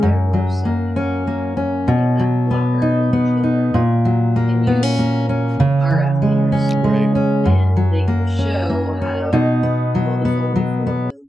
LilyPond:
\new Staff \with { instrumentName = "Steel-string acoustic guitar" } { \time 6/8 \key b \major \tempo 4. = 65 fis,8 fis8 ais8 cis'8 ais8 cis'8 | b,8 fis8 b8 dis'8 b8 dis'8 | ais,8 fis8 ais8 b16 cis'16 ais8 cis'8 | cis8 e8 gis8 cis'8 gis8 cis'8 |
fis,8 fis8 ais8 cis'8 ais8 cis'8 | <b, dis'>8 b8 fis8 b8 fis8 b8 | }